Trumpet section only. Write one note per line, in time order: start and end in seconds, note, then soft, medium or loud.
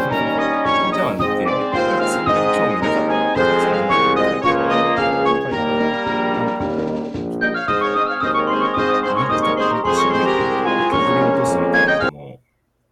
0.11 0.38 A#4 loud
0.39 0.51 D#5 loud
0.67 0.91 C#5 loud
0.93 1.05 D#5 loud
1.20 1.32 D#5 loud
1.47 1.59 D5 loud
1.75 2.00 C5 loud
2.01 2.13 F5 loud
2.28 2.78 D#5 loud
2.82 3.07 A#4 loud
3.10 3.36 G#4 loud
3.36 3.70 C5 loud
3.72 3.80 F5 loud
3.89 4.01 C#5 loud
4.16 4.42 D#5 loud
4.42 4.55 C#5 loud
4.69 4.82 D#5 loud
4.95 5.08 F5 loud
5.25 5.37 C#5 loud
5.51 7.10 A#4 loud
7.41 7.54 G5 loud
7.56 7.68 F5 loud
7.67 7.80 D#5 loud
7.83 7.95 C#5 loud
7.97 8.02 D#5 loud
8.10 8.16 F5 loud
8.23 8.29 D#5 loud
8.38 8.44 C#5 loud
8.52 8.63 C5 loud
8.67 8.72 C#5 loud
8.78 8.90 D#5 loud
8.93 8.99 D#5 loud
9.06 9.11 C5 loud
9.20 9.31 C#5 loud
9.31 9.37 D#5 loud
9.46 9.52 C#5 loud
9.59 9.71 C5 loud
9.74 9.80 A#4 loud
9.87 9.98 C5 loud
10.01 10.13 C#5 loud
10.13 10.25 C5 loud
10.27 10.64 A#4 loud
10.66 10.93 G#4 loud
10.92 11.46 C#5 loud
11.73 11.86 G#5 loud
11.87 12.00 G5 loud
11.99 12.09 F5 loud